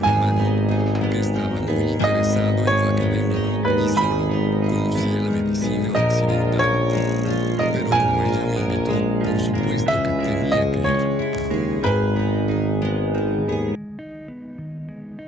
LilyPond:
<<
  \new Staff \with { instrumentName = "Grand piano" } { \time 6/8 \key gis \minor \tempo 4. = 61 gis''2~ gis''8 r8 | dis''4 cis''4. b'8 | b''2~ b''8 r8 | dis''4 cis''4. dis''8 |
gis''2~ gis''8 r8 | e''4 dis''8 cis''4. | b'2~ b'8 r8 | }
  \new Staff \with { instrumentName = "Steel-string acoustic guitar" } { \time 6/8 \key gis \minor <gis, gis dis' gis'>8 dis'8 gis'8 gis8 dis'8 gis'8 | <gis, gis'>8 dis'8 gis'8 gis8 dis'8 gis'8 | <gis, gis'>8 dis'8 gis'8 gis8 dis'8 gis'8 | <ais, ais'>8 eis'8 ais'8 gis8 eis'8 ais'8 |
<ais, ais'>8 eis'8 ais'8 gis8 eis'8 ais'8 | <cis gis'>8 e'8 gis'8 gis8 e'8 gis'8 | <gis, gis'>8 dis'8 gis'8 gis8 dis'8 gis'8 | }
  \new Staff \with { instrumentName = "Clean electric guitar" } { \time 6/8 \key gis \minor <dis b dis'>8 b8 dis'8 b8 dis8 b8 | dis8 b8 dis'8 b8 dis8 b8 | dis8 b8 dis'8 b8 dis8 b8 | eis8 gis8 cis'8 gis8 eis8 gis8 |
eis8 gis8 b16 cis'16 gis8 eis8 gis8 | e8 gis8 cis'8 gis4 gis8 | dis8 b8 dis'8 b8 dis8 b8 | }
  \new Staff \with { instrumentName = "Tuba" } { \clef bass \time 6/8 \key gis \minor gis,,2~ gis,,8 dis,8 | gis,,2~ gis,,8 dis,8 | gis,,2 r8 b,,8 | ais,,2~ ais,,8 eis,,8 |
ais,,2~ ais,,8 gis,,8 | cis,2 r8 dis,8 | gis,,2~ gis,,8 dis,8 | }
>>